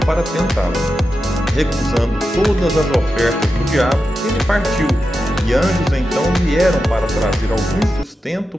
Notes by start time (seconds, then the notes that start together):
Already playing: C#5 E6
0.01 F#1 E3 G#3 C#4 G#4 B4 E5 G#5, kick, closed hi-hat
0.14 C#4
0.26 C#4, open hi-hat
0.39 F#1 G#4, closed hi-hat
0.50 C#4, kick, clap, closed hi-hat
0.63 C#4, closed hi-hat
0.74 F#1 E3 G#3 C#4 G#4 B4, open hi-hat
0.88 C#4, closed hi-hat
0.99 F#1, kick, closed hi-hat
1.12 G#4
1.23 F#1 C#4, open hi-hat
1.36 C#4, closed hi-hat
1.48 A4, kick, cross-stick, clap, closed hi-hat
1.61 F#1 C#4
1.72 open hi-hat
1.85 C#4, closed hi-hat
1.96 F#1 E3 G#3 C#4 G#4, kick, closed hi-hat
2.10 C#4
2.21 C#4 E4 G#4, open hi-hat
2.34 F#1 G#4, closed hi-hat
2.45 C#4, kick, clap, closed hi-hat
2.58 C#4, cross-stick, closed hi-hat
2.69 F#1 E3 G#3 C#4 G#4, open hi-hat
2.83 C#4, closed hi-hat
2.94 F#1 C#4 E4, kick, closed hi-hat
3.07 F#4
3.18 F#1 C#4, open hi-hat
3.31 E3 G#3 C#4 G#4, closed hi-hat
3.43 D4, kick, clap, closed hi-hat
3.56 C#2 C#4, cross-stick
3.67 open hi-hat
3.80 C#4, closed hi-hat
3.92 F#1 E3 A3 C#4 F#4 A4 C#5 F#5 A5, kick, closed hi-hat
4.05 C#4
4.16 C#4, open hi-hat
4.29 F#1 A4, closed hi-hat
4.40 kick, clap, closed hi-hat
4.53 C#4, closed hi-hat
4.65 F#1 E3 A3 C#4 F#4 A4 B4 C#5, open hi-hat
4.78 C#4, closed hi-hat
4.89 F#1 C#4, kick, closed hi-hat
5.02 B4
5.14 F#1 C#4, open hi-hat
5.27 C#4, closed hi-hat
5.38 B4, kick, cross-stick, clap, closed hi-hat
5.51 F#1 C#4
5.62 open hi-hat
5.75 C#4, closed hi-hat
5.87 F#1 E3 A3 C#4 F#4, kick, closed hi-hat
6.00 F#3
6.11 F#3 F#4 A4, open hi-hat
6.24 F#1 F#4, closed hi-hat
6.36 F#3, kick, clap, closed hi-hat
6.49 F#3, closed hi-hat
6.60 F#1 E3 A3 C#4 F#4 G#4, open hi-hat
6.73 F#3, closed hi-hat
6.84 F#1 F#3 A4 C#5, kick, closed hi-hat
6.97 G#4
7.09 F#1 F#3, open hi-hat
7.22 F#3, closed hi-hat
7.33 G#4, kick, clap, closed hi-hat
7.46 F#1 F#3
7.58 open hi-hat
7.71 F#3, closed hi-hat
7.82 F#1 E3 G#3 C#4 E4 G#4 C#5 E5 G#5 E6, kick, closed hi-hat
7.95 C#4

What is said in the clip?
para tentá-lo. Recusando todas as ofertas do diabo, ele partiu, e anjos então vieram para trazer algum sustento